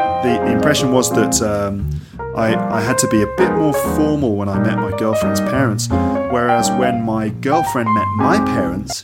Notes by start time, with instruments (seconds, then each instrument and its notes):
Already playing: grand piano C5 D#5 G5
0.06 upright bass F2
0.27 grand piano G#4 C5 F5
0.41 grand piano G3 G#3 C4 D#4
0.62 grand piano D#5
0.75 upright bass A#1, grand piano F4 G#4 D5
1.10 grand piano F3 G#3 C4 F4
1.31 upright bass D2
1.44 upright bass D#2
1.79 upright bass D2
2.01 muted upright bass stroke
2.13 upright bass C2
2.19 grand piano A#4
2.37 grand piano D4
2.47 upright bass A#1, grand piano F3 G3 A#3 D4
2.53 grand piano F4
2.69 muted upright bass stroke
2.73 grand piano A#4
2.81 upright bass D2
2.87 grand piano C5
3.16 upright bass C2
3.38 grand piano F3 G#3 B3 D#4 A#4
3.50 upright bass C#2
3.55 grand piano G#4
3.74 grand piano C#5
3.84 upright bass D#2, grand piano F3 G#3 B3 D#4
4.19 upright bass G2
4.53 upright bass A#2, grand piano G3 A#3 D4 D#4
4.78 grand piano A#4
4.87 upright bass G#2
4.92 grand piano D5
5.13 grand piano D#5
5.21 upright bass G2, grand piano G3 A#3 D4 D#4
5.32 upright bass D#2
5.44 upright bass C2, grand piano D5
5.55 upright bass A#2
5.90 upright bass F2, grand piano G#3 C4 C#4 F4
6.11 grand piano C#5, muted upright bass stroke
6.24 upright bass D#2
6.30 grand piano F5
6.46 grand piano G5, muted upright bass stroke
6.59 upright bass C#2, grand piano G3 A#3 C#4 D#4
6.83 grand piano F5
6.93 upright bass C2
7.27 upright bass A#1
7.52 grand piano G5
7.62 upright bass G#1
7.67 grand piano A#5
7.86 grand piano C6
7.96 upright bass G1
8.18 grand piano G#3 C4 D#4 G4 G#5
8.31 upright bass F1
8.65 upright bass C2